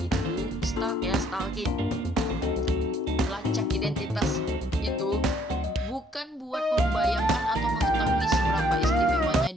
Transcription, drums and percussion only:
0.00 closed hi-hat soft
0.12 kick loud
0.12 snare medium
0.12 clap medium
0.12 high conga medium
0.26 high conga medium
0.37 closed hi-hat medium
0.51 closed hi-hat soft
0.62 kick loud
0.62 closed hi-hat medium
0.62 muted conga medium
0.76 closed hi-hat soft
0.88 closed hi-hat medium
1.02 closed hi-hat soft
1.14 kick loud
1.14 snare loud
1.14 clap medium
1.14 high conga medium
1.40 closed hi-hat medium
1.53 closed hi-hat soft
1.65 kick loud
1.65 closed hi-hat medium
1.65 muted conga medium
1.65 low conga medium
1.91 closed hi-hat medium
1.91 muted conga medium
1.91 low conga medium
2.05 closed hi-hat soft
2.17 kick loud
2.17 snare loud
2.17 clap medium
2.17 high conga medium
2.31 high conga medium
2.42 closed hi-hat medium
2.56 closed hi-hat medium
2.67 kick loud
2.67 closed hi-hat medium
2.67 muted conga medium
2.81 closed hi-hat soft
2.94 closed hi-hat medium
3.07 closed hi-hat soft
3.19 kick loud
3.19 snare loud
3.19 clap medium
3.19 high conga medium
3.45 closed hi-hat medium
3.59 closed hi-hat medium
3.70 kick loud
3.70 closed hi-hat medium
3.70 muted conga soft
3.96 closed hi-hat medium
3.96 muted conga medium
3.96 low conga medium
4.10 closed hi-hat soft
4.22 kick loud
4.22 snare loud
4.22 clap medium
4.22 high conga medium
4.36 closed hi-hat soft
4.36 high conga medium
4.47 closed hi-hat medium
4.61 closed hi-hat medium
4.72 kick loud
4.72 closed hi-hat medium
4.72 muted conga medium
4.86 closed hi-hat soft
4.99 closed hi-hat medium
4.99 muted conga soft
5.12 closed hi-hat soft
5.24 kick loud
5.24 snare loud
5.24 clap loud
5.24 high conga medium
5.38 closed hi-hat soft
5.50 closed hi-hat medium
5.64 closed hi-hat soft
5.76 kick loud
5.76 crash medium
6.77 kick loud
6.77 closed hi-hat medium
6.77 muted conga medium
6.92 closed hi-hat soft
7.04 closed hi-hat medium
7.18 closed hi-hat soft
7.29 kick loud
7.29 snare loud
7.29 clap medium
7.29 high conga medium
7.55 closed hi-hat medium
7.69 closed hi-hat soft
7.81 kick loud
7.81 closed hi-hat loud
7.81 muted conga medium
7.95 closed hi-hat soft
8.06 closed hi-hat medium
8.06 muted conga medium
8.06 low conga medium
8.20 closed hi-hat medium
8.32 kick loud
8.32 snare loud
8.32 clap medium
8.32 high conga medium
8.46 closed hi-hat soft
8.46 high conga medium
8.58 closed hi-hat medium
8.71 closed hi-hat medium
8.83 kick loud
8.83 closed hi-hat medium
8.83 muted conga medium
8.96 closed hi-hat soft
9.09 closed hi-hat medium
9.22 closed hi-hat medium
9.34 kick loud
9.34 snare loud
9.34 clap loud
9.34 high conga medium

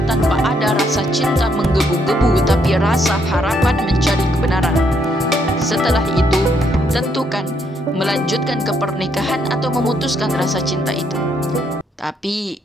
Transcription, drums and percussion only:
0.11 muted conga soft
0.11 shaker medium
0.22 kick loud
0.22 shaker medium
0.39 high conga medium
0.39 low woodblock medium
0.39 shaker soft
0.51 high conga medium
0.67 muted conga medium
0.67 high conga medium
0.67 shaker medium
0.79 snare medium
0.79 shaker medium
0.95 low conga medium
0.95 shaker soft
1.08 muted conga soft
1.23 high conga medium
1.23 low woodblock medium
1.23 shaker medium
1.36 kick loud
1.36 shaker medium
1.52 shaker soft
1.64 kick loud
1.64 muted conga medium
1.80 snare medium
1.80 shaker medium
1.93 shaker medium
2.08 muted conga medium
2.08 low woodblock medium
2.08 shaker soft
2.37 low conga medium
2.37 shaker medium
2.49 kick loud
2.49 shaker medium
2.65 muted conga medium
2.65 high conga medium
2.65 shaker soft
2.77 high conga medium
2.93 high conga medium
2.93 low woodblock medium
2.93 shaker medium
3.06 snare medium
3.06 muted conga medium
3.06 shaker medium
3.22 shaker soft
3.34 kick medium
3.50 high conga medium
3.50 shaker medium
3.62 kick loud
3.62 muted conga medium
3.62 shaker medium
3.78 low woodblock medium
3.78 shaker soft
4.07 snare medium
4.07 muted conga medium
4.07 shaker medium
4.20 shaker medium
4.36 shaker soft
4.48 low conga medium
4.63 muted conga medium
4.63 low woodblock medium
4.63 shaker medium
4.76 kick loud
4.76 shaker medium
4.92 high conga medium
4.92 shaker soft
5.04 muted conga soft
5.04 high conga medium
5.20 high conga medium
5.20 shaker medium
5.32 snare medium
5.32 shaker medium
5.48 low conga medium
5.48 low woodblock medium
5.48 shaker soft
5.62 muted conga medium
5.77 high conga medium
5.77 shaker medium
5.89 kick loud
5.89 shaker medium
6.05 muted conga medium
6.05 shaker soft
6.17 kick loud
6.33 snare medium
6.33 low woodblock medium
6.33 shaker medium
6.46 shaker medium
6.61 muted conga medium
6.61 shaker soft
6.89 low conga medium
6.89 shaker medium
7.03 shaker soft
7.19 shaker soft
7.47 shaker medium
7.59 shaker soft
7.75 shaker soft
8.04 shaker medium
8.16 shaker soft
8.32 shaker soft
8.60 shaker medium
8.72 shaker soft
8.88 shaker soft
9.17 shaker medium
9.29 shaker medium
9.45 shaker soft
9.73 shaker medium
9.86 shaker soft
10.01 shaker soft
10.30 shaker medium
10.42 shaker soft
10.58 shaker soft
10.86 shaker medium
10.99 shaker soft
11.15 shaker soft
11.43 shaker medium
11.55 shaker medium
11.71 shaker soft

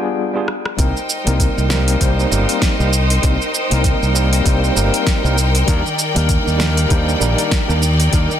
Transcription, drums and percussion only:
0.48 cross-stick medium
0.66 cross-stick medium
0.79 kick loud
0.79 open hi-hat soft
0.79 shaker soft
0.97 shaker soft
1.10 shaker medium
1.27 open hi-hat medium
1.27 shaker soft
1.40 kick loud
1.40 open hi-hat soft
1.40 shaker soft
1.58 shaker soft
1.70 snare medium
1.70 shaker medium
1.88 open hi-hat medium
1.88 shaker soft
2.01 kick medium
2.01 open hi-hat soft
2.01 shaker soft
2.20 shaker soft
2.32 shaker medium
2.49 open hi-hat medium
2.49 shaker soft
2.62 kick loud
2.62 snare medium
2.62 open hi-hat soft
2.62 shaker soft
2.80 shaker soft
2.93 shaker medium
3.10 open hi-hat medium
3.10 shaker soft
3.23 kick loud
3.23 open hi-hat soft
3.23 shaker soft
3.42 shaker soft
3.55 shaker medium
3.71 open hi-hat medium
3.71 shaker soft
3.84 kick loud
3.84 open hi-hat soft
3.84 shaker soft
4.03 shaker soft
4.16 shaker medium
4.33 open hi-hat medium
4.33 shaker soft
4.46 kick loud
4.46 open hi-hat soft
4.46 shaker soft
4.64 shaker soft
4.77 shaker medium
4.94 open hi-hat medium
4.94 shaker soft
5.07 kick loud
5.07 snare medium
5.07 open hi-hat soft
5.07 shaker soft
5.25 shaker soft
5.38 shaker medium
5.55 open hi-hat medium
5.55 shaker soft
5.68 kick loud
5.68 open hi-hat soft
5.68 shaker soft
5.86 shaker soft
5.99 shaker medium
6.16 open hi-hat medium
6.16 shaker soft
6.29 kick loud
6.29 open hi-hat soft
6.29 shaker soft
6.48 shaker soft
6.60 snare medium
6.60 shaker medium
6.77 open hi-hat medium
6.77 shaker soft
6.90 kick loud
6.90 open hi-hat soft
6.90 shaker soft
7.09 shaker soft
7.22 shaker medium
7.38 open hi-hat medium
7.38 shaker soft
7.51 kick loud
7.51 snare medium
7.51 open hi-hat soft
7.51 shaker soft
7.70 shaker soft
7.83 shaker medium
8.00 open hi-hat medium
8.00 shaker soft
8.13 kick loud
8.13 open hi-hat soft
8.13 shaker soft
8.31 shaker soft

